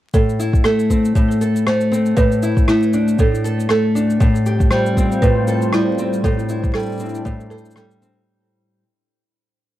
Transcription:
0.14 A2 A4, kick, cabasa
0.29 cabasa
0.39 E4, cabasa
0.53 kick, cabasa
0.64 A3 A4, cross-stick, cabasa
0.79 cabasa
0.90 C4, kick, cabasa
1.05 cabasa
1.15 A2, kick, cabasa
1.31 cabasa
1.41 A4, cabasa
1.56 cabasa
1.67 A3 C5, cross-stick, cabasa
1.81 cabasa
1.92 C4, cabasa
2.06 cabasa
2.17 A2 B4, kick, cabasa
2.32 cabasa
2.43 E4, cabasa
2.57 kick, cabasa
2.68 A3 E4, cross-stick, cabasa
2.83 cabasa
2.93 D4, cabasa
3.08 cabasa
3.19 A2 A4, kick, cabasa
3.35 cabasa
3.44 A4, cabasa
3.60 cabasa
3.69 A3 A4, cross-stick, cabasa
3.95 D4, cabasa
4.10 cabasa
4.20 A2 G3 C4 F4 C5, kick, cabasa
4.35 cabasa
4.46 G4, cabasa
4.60 kick, cabasa
4.71 G3 C5, cross-stick, cabasa
4.86 cabasa
4.97 C4, kick, cabasa
5.12 cabasa
5.22 A2 B4, kick, cabasa
5.48 A4, cabasa
5.62 cabasa
5.73 G3 E4, cross-stick, cabasa
5.98 C4, cabasa
6.13 cabasa
6.24 A2 D4 E4 A4, kick, cabasa
6.39 cabasa
6.49 E4, cabasa
6.64 kick, cabasa
6.74 G3 A4, cross-stick, cabasa
6.79 cabasa
6.82 cabasa
6.86 cabasa
6.89 cabasa
6.92 cabasa
6.95 cabasa
6.97 cabasa
7.00 C4, cabasa
7.05 cabasa
7.09 cabasa
7.14 cabasa
7.25 A2, kick, cabasa
7.40 cabasa
7.50 A4 C5, cabasa
7.58 cabasa
7.65 cabasa
7.71 cabasa
7.76 G3 A4, cross-stick, cabasa
7.91 cabasa
8.02 C4, cabasa

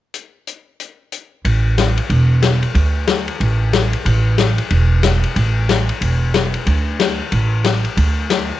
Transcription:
0.14 closed hi-hat
0.47 closed hi-hat
0.80 closed hi-hat
1.12 closed hi-hat
1.45 A1, ride
1.78 snare, hi-hat pedal, ride
1.98 ride
2.10 E1, ride
2.42 snare, hi-hat pedal, ride
2.63 ride
2.75 D2, ride
3.07 snare, hi-hat pedal, ride
3.28 ride
3.40 A1, ride
3.73 snare, hi-hat pedal, ride
3.93 ride
4.05 A1, ride
4.38 snare, hi-hat pedal, ride
4.58 ride
4.70 E1, ride
5.03 snare, hi-hat pedal, ride
5.24 ride
5.36 A1, ride
5.69 snare, hi-hat pedal, ride
5.89 ride
6.01 E1, ride
6.34 snare, hi-hat pedal, ride
6.54 ride
6.66 D2, ride
7.00 snare, hi-hat pedal, ride
7.32 A1, ride
7.64 snare, hi-hat pedal, ride
7.85 ride
7.97 D2, ride
8.30 snare, hi-hat pedal, ride

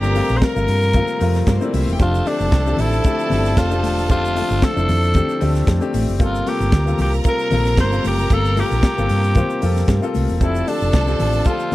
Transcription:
Already playing: G1 C3 F3 G3 A3 A#3 C4 D4 F4 G4 A#4 A#5
0.03 shaker
0.14 A3 A#3 C4 F4, open hi-hat, muted conga, shaker
0.29 A#1, shaker
0.37 C5
0.42 A#4, kick, snare, high conga, shaker
0.54 G1 A3 A#3 C4 F4, shaker
0.68 G2, open hi-hat, shaker
0.82 shaker
0.93 A3 A#3 C4 F4, kick, closed hi-hat, muted conga, low conga, shaker
1.07 shaker
1.20 F2 A3 A#3 C4 F4, open hi-hat, muted conga, shaker
1.34 snare, shaker
1.47 G2 A#3 A#4, kick, snare, closed hi-hat, high conga, shaker
1.56 A3 C4 C5
1.61 A#3 C4 E4, shaker
1.65 D4 D5
1.74 C2 E4 E5, open hi-hat, high conga, shaker
1.83 F4 F5
1.88 E1, shaker
1.92 G4 G5
1.98 F1 D3 F3 A3 C4 D4 F4 G4 A4 A5, kick, closed hi-hat, muted conga, shaker
2.14 shaker
2.25 A3 C4 D4 G4, open hi-hat, muted conga, shaker
2.40 F1, shaker
2.52 C2, kick, snare, closed hi-hat, high conga, shaker
2.66 A3 C4 D4 G4, shaker
2.77 A1 E4, open hi-hat, low conga, shaker
2.92 shaker
3.04 A3 C4 D4 G4, kick, closed hi-hat, muted conga, shaker
3.19 shaker
3.30 G1 A3 C4 D4 G4, open hi-hat, muted conga, low conga, shaker
3.45 snare, shaker
3.57 F1 F4, kick, snare, closed hi-hat, high conga, shaker
3.70 A3 C4 D4 G4, shaker
3.83 E1, open hi-hat, high conga, shaker
3.98 shaker
4.09 F1 A3 C4 D4 F4 G4 E5, kick, closed hi-hat, muted conga, shaker
4.25 shaker
4.35 A3 C4 D4 F4, open hi-hat, muted conga, shaker
4.50 G1, shaker
4.62 A4, kick, snare, closed hi-hat, high conga, shaker
4.75 F1 A3 C4 D4 E4, shaker
4.89 F2, open hi-hat, low conga, shaker
5.03 shaker
5.14 A3 C4 D4 G4, kick, closed hi-hat, muted conga, low conga, shaker
5.29 shaker
5.40 D2 A3 C4 D4 G4, open hi-hat, muted conga, shaker
5.55 snare, shaker
5.67 F2, kick, snare, closed hi-hat, high conga, shaker
5.81 A3 C4 D4 G4, shaker
5.94 A1, open hi-hat, high conga, shaker
6.08 F#1, shaker
6.19 G1 C3 G3 A#3 C4 F4 A4 A#4 A#5, kick, closed hi-hat, muted conga, shaker
6.23 F4
6.35 shaker
6.46 A#3 C4 F4 G4 A4, open hi-hat, muted conga, shaker
6.60 G1, shaker
6.72 D2, kick, snare, closed hi-hat, high conga, shaker
6.86 A#3 C4 F4 A4, shaker
6.98 C2 G4, open hi-hat, low conga, shaker
7.13 shaker
7.24 A#3 C4 F4 A4, kick, closed hi-hat, muted conga, shaker
7.29 A#4
7.39 shaker
7.51 A#1 A#3 C4 F4 A4, open hi-hat, muted conga, low conga, shaker
7.65 snare, shaker
7.77 G1 C5, kick, snare, closed hi-hat, high conga, shaker
7.92 A#3 C4 F4 A4, shaker
8.04 F#1 G4, open hi-hat, high conga, shaker
8.18 shaker
8.30 G1 A#3 C4 F4 A4, kick, closed hi-hat, muted conga, shaker
8.45 shaker
8.56 A#3 C4 F4 G4 A4, open hi-hat, muted conga, shaker
8.71 A#1, shaker
8.83 kick, snare, closed hi-hat, high conga, shaker
8.98 G1 A#3 C4 F4 A4, shaker
9.09 G2, open hi-hat, shaker
9.24 shaker
9.35 A#3 C4 F4 C5, kick, closed hi-hat, muted conga, low conga, shaker
9.50 shaker
9.62 F2 A#3 C4 F4 A4, open hi-hat, shaker
9.76 snare, shaker
9.88 G2, kick, snare, closed hi-hat, high conga, shaker
10.02 A#3 C4 F4 A4, shaker
10.15 C2, open hi-hat, high conga, shaker
10.29 E1, shaker
10.40 F1 D3 F3 C4 D4 E4 G4 A4 A5, kick, closed hi-hat, muted conga, shaker
10.55 shaker
10.67 C4 D4 G4 A4, open hi-hat, muted conga, shaker
10.81 F1, shaker
10.93 C2, kick, snare, closed hi-hat, high conga, shaker
11.07 C4 D4 G4 A4, shaker
11.19 A1, open hi-hat, low conga, shaker
11.33 shaker
11.45 C4 D4 F4 G4 A4, kick, closed hi-hat, muted conga, shaker
11.59 shaker

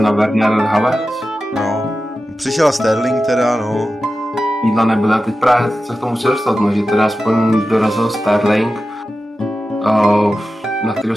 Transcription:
Already playing: A2 C#4 E4
0.27 C#4
0.44 C6
0.59 E4 A5
0.76 G5
0.89 E3 E5
1.07 C5
1.22 E4 A4
1.41 G4
1.52 C#4 E4
1.56 G#4
1.83 E3 D4
2.16 D4
2.47 G#4
2.79 B3 E5
3.10 G#4
3.41 D4 G5
3.71 E3 D4 G#4
4.01 D4 C6
4.33 G#4
4.37 G5 B5
4.63 B3
4.96 G#4
5.28 D4
5.59 E3 D4 G#4
5.92 D4
6.23 G#4 D6
6.54 B3 C6
6.87 G#4 G5
7.18 D4 E5
7.49 E3 D4 D5
7.81 D4 C5
8.14 D4 G4
8.43 B3 G#4
8.76 D4
9.08 D4
9.39 A2 C#4 E4 G4
9.70 C#4
10.00 E4 C6
10.31 E3 C6
10.64 G4 G5
10.96 C#4 E5

